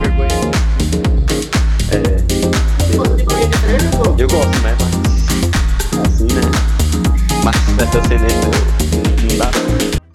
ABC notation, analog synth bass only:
X:1
M:4/4
L:1/16
Q:1/4=120
K:Ebmix
V:1 name="Analog synth bass" clef=bass
E,,3 E,, z2 E,,2 z D,, z4 E,,, B,,, | F,,3 F,, z2 F,,2 E,, z2 E,, z A,, F,, F,,, | F,,3 F,, z2 F,,3 E,,2 F,, E,,,3 z | E,,3 E,, z2 E,,2 D,, z2 D,, z A,, E,, E,,, |
E,,3 E,, z2 E,,2 z3 E,,, z B,,, z E,,, |]